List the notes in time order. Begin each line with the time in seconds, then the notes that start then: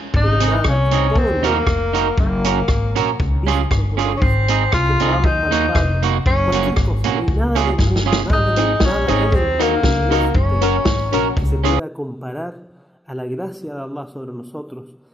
0.14 G#1 D#4, kick
0.40 C4 D#4 G#4, closed hi-hat
0.64 C2 C#4, kick, cross-stick
0.91 C4 D#4 G#4, closed hi-hat
1.16 D#2 C4, kick
1.43 A#3 D#4 F#4 A#4, closed hi-hat
1.67 F1, kick, cross-stick
1.93 D#4 F#4 A#4, closed hi-hat
2.18 F#1 A#3, kick
2.44 C#4 F#4 A#4, closed hi-hat
2.68 G#1, kick, cross-stick
2.96 A#1 C#4 F#4 A#4, closed hi-hat
3.20 C#2, kick
3.47 C#4 F4 G#4, closed hi-hat
3.71 G1, kick, cross-stick
3.97 C#4 F4 G#4, closed hi-hat
4.17 C#4
4.22 G#1 C4, kick
4.48 C4 D#4 G#4, closed hi-hat
4.72 C2 F4, kick, cross-stick
5.00 C2 C4 D#4 G#4, closed hi-hat
5.24 D#2 D#4, kick
5.51 A#3 D#4 F#4, closed hi-hat
5.75 F1, kick, cross-stick
6.03 A#3 D#4 F#4, closed hi-hat
6.26 F#1 C#4, kick
6.52 A#3 C#4 F#4, closed hi-hat
6.76 G#1, kick, cross-stick
7.04 A#1 A#3 C#4 F#4, closed hi-hat
7.28 C#2, kick
7.55 C#4 F4 G#4, closed hi-hat
7.78 G1, kick, snare
7.96 snare
8.06 C#4 F4 G#4
8.12 snare
8.30 G#1 D#4, kick
8.56 C4 D#4 G#4, closed hi-hat
8.80 A#1, kick, snare
8.84 C#4
9.07 G#1 C4 D#4 G#4, closed hi-hat
9.32 D#2 C4, kick
9.59 A#3 D#4 F#4 A#4, closed hi-hat
9.83 C#2 F#4 A#4, kick, snare
10.10 D#4 F#4 A#4, closed hi-hat
10.35 F#1 C#4, kick
10.61 C#4 F#4 A#4, closed hi-hat
10.85 G#1, kick, snare
11.12 A#1 C#4 F#4 A#4, closed hi-hat
11.37 C#2, kick
11.64 C#4 F4 G#4, closed hi-hat